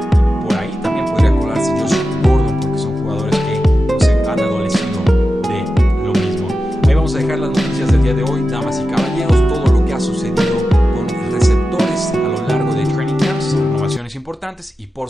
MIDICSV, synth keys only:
0, 0, Header, 1, 2, 480
1, 0, Start_track
1, 0, Tempo, 705882
1, 808, Time_signature, 4, 2, 24, 8
1, 9498, End_track
2, 0, Start_track
2, 0, Title_t, "Synth keys"
2, 0, Program_c, 0, 88
2, 0, Control_c, 0, 64, 127
2, 0, Note_on_c, 0, 54, 68
2, 0, Note_on_c, 0, 59, 78
2, 0, Note_on_c, 0, 64, 66
2, 0, Note_on_c, 0, 68, 69
2, 0, Note_on_c, 0, 71, 83
2, 218, Note_off_c, 0, 54, 0
2, 224, Note_off_c, 0, 64, 0
2, 230, Note_off_c, 0, 68, 0
2, 236, Note_off_c, 0, 59, 0
2, 799, Note_on_c, 0, 50, 67
2, 811, Note_on_c, 0, 60, 62
2, 817, Control_c, 0, 64, 0
2, 823, Note_off_c, 0, 71, 0
2, 823, Note_on_c, 0, 64, 62
2, 836, Note_on_c, 0, 67, 71
2, 918, Control_c, 0, 64, 127
2, 973, Note_off_c, 0, 50, 0
2, 979, Note_off_c, 0, 60, 0
2, 986, Note_off_c, 0, 64, 0
2, 992, Note_off_c, 0, 67, 0
2, 1041, Note_on_c, 0, 50, 72
2, 1053, Note_on_c, 0, 60, 57
2, 1065, Note_on_c, 0, 64, 60
2, 1078, Note_on_c, 0, 67, 70
2, 1355, Note_off_c, 0, 50, 0
2, 1361, Note_off_c, 0, 60, 0
2, 1367, Note_off_c, 0, 64, 0
2, 1373, Note_off_c, 0, 67, 0
2, 1505, Note_on_c, 0, 50, 81
2, 1518, Note_on_c, 0, 60, 77
2, 1530, Note_on_c, 0, 64, 68
2, 1542, Note_on_c, 0, 67, 101
2, 2137, Note_off_c, 0, 50, 0
2, 2143, Note_off_c, 0, 60, 0
2, 2149, Note_off_c, 0, 64, 0
2, 2156, Note_off_c, 0, 67, 0
2, 2714, Note_on_c, 0, 54, 73
2, 2727, Note_on_c, 0, 64, 65
2, 2736, Control_c, 0, 64, 0
2, 2739, Note_on_c, 0, 68, 69
2, 2752, Note_on_c, 0, 71, 75
2, 2839, Control_c, 0, 64, 127
2, 2891, Note_off_c, 0, 54, 0
2, 2897, Note_off_c, 0, 64, 0
2, 2903, Note_off_c, 0, 68, 0
2, 2910, Note_off_c, 0, 71, 0
2, 2954, Note_on_c, 0, 54, 72
2, 2966, Note_on_c, 0, 64, 64
2, 2978, Note_on_c, 0, 68, 64
2, 2991, Note_on_c, 0, 71, 78
2, 3271, Note_off_c, 0, 54, 0
2, 3277, Note_off_c, 0, 64, 0
2, 3283, Note_off_c, 0, 68, 0
2, 3290, Note_off_c, 0, 71, 0
2, 3440, Note_on_c, 0, 54, 78
2, 3453, Note_on_c, 0, 64, 68
2, 3465, Note_on_c, 0, 68, 70
2, 3477, Note_on_c, 0, 59, 82
2, 4064, Note_off_c, 0, 54, 0
2, 4071, Note_off_c, 0, 64, 0
2, 4077, Note_off_c, 0, 68, 0
2, 4083, Note_off_c, 0, 59, 0
2, 4637, Note_on_c, 0, 50, 72
2, 4650, Note_on_c, 0, 60, 67
2, 4657, Control_c, 0, 64, 0
2, 4662, Note_on_c, 0, 64, 70
2, 4674, Note_on_c, 0, 67, 83
2, 4771, Control_c, 0, 64, 127
2, 4812, Note_off_c, 0, 50, 0
2, 4819, Note_off_c, 0, 60, 0
2, 4825, Note_off_c, 0, 64, 0
2, 4831, Note_off_c, 0, 67, 0
2, 4880, Note_on_c, 0, 50, 69
2, 4892, Note_on_c, 0, 60, 68
2, 4905, Note_on_c, 0, 64, 71
2, 4917, Note_on_c, 0, 67, 80
2, 5194, Note_off_c, 0, 50, 0
2, 5200, Note_off_c, 0, 60, 0
2, 5207, Note_off_c, 0, 64, 0
2, 5213, Note_off_c, 0, 67, 0
2, 5364, Note_on_c, 0, 50, 80
2, 5376, Note_on_c, 0, 60, 78
2, 5388, Note_on_c, 0, 64, 74
2, 5401, Note_on_c, 0, 67, 103
2, 5848, Note_on_c, 0, 81, 69
2, 5986, Note_off_c, 0, 50, 0
2, 5992, Note_off_c, 0, 60, 0
2, 5999, Note_off_c, 0, 64, 0
2, 6005, Note_off_c, 0, 67, 0
2, 6071, Note_off_c, 0, 81, 0
2, 6083, Note_on_c, 0, 79, 72
2, 6223, Note_off_c, 0, 79, 0
2, 6256, Note_on_c, 0, 76, 72
2, 6555, Note_off_c, 0, 76, 0
2, 6555, Note_on_c, 0, 54, 63
2, 6567, Note_on_c, 0, 64, 65
2, 6577, Control_c, 0, 64, 0
2, 6578, Note_on_c, 0, 68, 69
2, 6591, Note_on_c, 0, 71, 79
2, 6708, Control_c, 0, 64, 127
2, 6731, Note_off_c, 0, 54, 0
2, 6737, Note_off_c, 0, 64, 0
2, 6743, Note_off_c, 0, 68, 0
2, 6749, Note_off_c, 0, 71, 0
2, 6792, Note_on_c, 0, 54, 72
2, 6805, Note_on_c, 0, 64, 62
2, 6816, Note_on_c, 0, 68, 64
2, 6829, Note_on_c, 0, 71, 79
2, 7110, Note_off_c, 0, 54, 0
2, 7116, Note_off_c, 0, 64, 0
2, 7122, Note_off_c, 0, 68, 0
2, 7128, Note_off_c, 0, 71, 0
2, 7267, Note_on_c, 0, 54, 74
2, 7279, Note_on_c, 0, 64, 65
2, 7291, Note_on_c, 0, 68, 63
2, 7303, Note_on_c, 0, 71, 81
2, 7898, Note_off_c, 0, 54, 0
2, 7904, Note_off_c, 0, 64, 0
2, 7910, Note_off_c, 0, 68, 0
2, 7916, Note_off_c, 0, 71, 0
2, 8480, Note_on_c, 0, 50, 66
2, 8493, Note_on_c, 0, 60, 58
2, 8497, Control_c, 0, 64, 0
2, 8504, Note_on_c, 0, 64, 63
2, 8517, Note_on_c, 0, 67, 75
2, 8613, Control_c, 0, 64, 127
2, 8654, Note_off_c, 0, 50, 0
2, 8660, Note_off_c, 0, 60, 0
2, 8666, Note_off_c, 0, 64, 0
2, 8672, Note_off_c, 0, 67, 0
2, 8720, Note_on_c, 0, 50, 68
2, 8732, Note_on_c, 0, 60, 61
2, 8745, Note_on_c, 0, 64, 64
2, 8757, Note_on_c, 0, 67, 77
2, 9034, Note_off_c, 0, 50, 0
2, 9040, Note_off_c, 0, 60, 0
2, 9046, Note_off_c, 0, 64, 0
2, 9053, Note_off_c, 0, 67, 0
2, 9185, Note_on_c, 0, 50, 80
2, 9198, Note_on_c, 0, 60, 83
2, 9210, Note_on_c, 0, 64, 76
2, 9223, Note_on_c, 0, 67, 97
2, 9498, Note_off_c, 0, 50, 0
2, 9498, Note_off_c, 0, 60, 0
2, 9498, Note_off_c, 0, 64, 0
2, 9498, Note_off_c, 0, 67, 0
2, 9498, End_track
0, 0, End_of_file